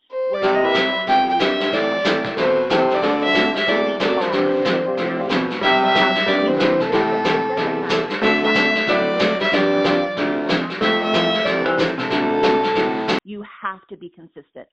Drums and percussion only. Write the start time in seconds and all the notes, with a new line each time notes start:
0.42 brush sweep, kick, snare
0.75 kick, snare, hi-hat pedal
1.07 brush sweep, kick, snare
1.40 kick, snare, hi-hat pedal
1.60 snare
1.72 brush sweep, kick, snare
2.05 kick, snare, hi-hat pedal
2.24 kick, snare
2.37 brush sweep, kick, snare
2.70 kick, snare, hi-hat pedal
2.90 snare
3.02 brush sweep, kick, snare
3.34 kick, snare, hi-hat pedal
3.55 snare
3.67 brush sweep, kick, snare
4.00 kick, snare, hi-hat pedal
4.20 snare
4.32 brush sweep, kick, snare
4.65 kick, snare, hi-hat pedal
4.97 brush sweep, kick, snare
5.30 kick, snare, hi-hat pedal
5.50 snare
5.63 brush sweep, kick, snare
5.95 kick, snare, hi-hat pedal
6.15 snare
6.28 brush sweep, kick, snare
6.60 kick, snare, hi-hat pedal
6.80 snare
6.92 brush sweep, kick, snare
7.25 kick, snare, hi-hat pedal
7.57 brush sweep, kick, snare
7.89 kick, snare, hi-hat pedal
8.10 snare
8.22 brush sweep, kick, snare
8.55 kick, snare, hi-hat pedal
8.75 snare
8.87 brush sweep, kick, snare
9.19 kick, snare, hi-hat pedal
9.40 snare
9.52 brush sweep, kick, snare
9.84 kick, snare, hi-hat pedal
10.17 brush sweep, kick, snare
10.49 kick, snare, hi-hat pedal
10.69 snare
10.81 brush sweep, kick, snare
11.14 kick, snare, hi-hat pedal
11.34 snare
11.46 brush sweep, kick, snare
11.78 kick, snare, hi-hat pedal
11.98 snare
12.10 brush sweep, kick, snare
12.43 kick, snare, hi-hat pedal
12.63 snare
12.75 brush sweep, kick, snare
13.08 kick, snare, hi-hat pedal